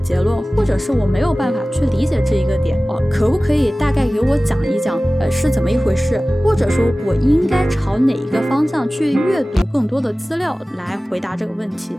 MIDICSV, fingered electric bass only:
0, 0, Header, 1, 2, 480
1, 0, Start_track
1, 0, Key_signature, -4, "minor"
1, 0, Tempo, 823158
1, 1738, Time_signature, 4, 2, 24, 8
1, 5608, End_track
2, 0, Start_track
2, 0, Title_t, "Fingered electric bass"
2, 0, Program_c, 0, 33
2, 66, Note_on_c, 0, 29, 83
2, 199, Note_off_c, 0, 29, 0
2, 304, Note_on_c, 0, 32, 80
2, 438, Note_off_c, 0, 32, 0
2, 544, Note_on_c, 0, 31, 83
2, 770, Note_off_c, 0, 31, 0
2, 1024, Note_on_c, 0, 29, 83
2, 1250, Note_off_c, 0, 29, 0
2, 1265, Note_on_c, 0, 36, 85
2, 1491, Note_off_c, 0, 36, 0
2, 1504, Note_on_c, 0, 28, 80
2, 1638, Note_off_c, 0, 28, 0
2, 1744, Note_on_c, 0, 29, 93
2, 1970, Note_off_c, 0, 29, 0
2, 1983, Note_on_c, 0, 29, 92
2, 2117, Note_off_c, 0, 29, 0
2, 2220, Note_on_c, 0, 32, 85
2, 2356, Note_off_c, 0, 32, 0
2, 2462, Note_on_c, 0, 31, 85
2, 2689, Note_off_c, 0, 31, 0
2, 2940, Note_on_c, 0, 29, 86
2, 3168, Note_off_c, 0, 29, 0
2, 3181, Note_on_c, 0, 36, 82
2, 3409, Note_off_c, 0, 36, 0
2, 3422, Note_on_c, 0, 28, 80
2, 3557, Note_off_c, 0, 28, 0
2, 3661, Note_on_c, 0, 29, 96
2, 3889, Note_off_c, 0, 29, 0
2, 3903, Note_on_c, 0, 29, 89
2, 4037, Note_off_c, 0, 29, 0
2, 4143, Note_on_c, 0, 32, 83
2, 4277, Note_off_c, 0, 32, 0
2, 4385, Note_on_c, 0, 31, 82
2, 4611, Note_off_c, 0, 31, 0
2, 5580, Note_on_c, 0, 29, 101
2, 5608, Note_off_c, 0, 29, 0
2, 5608, End_track
0, 0, End_of_file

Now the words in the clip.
结论，或者是我没有办法去理解这一个点哦，可不可以大概给我讲一讲，呃，是怎么一回事？或者说，我应该朝哪一个方向去阅读更多的资料来回答这个问题？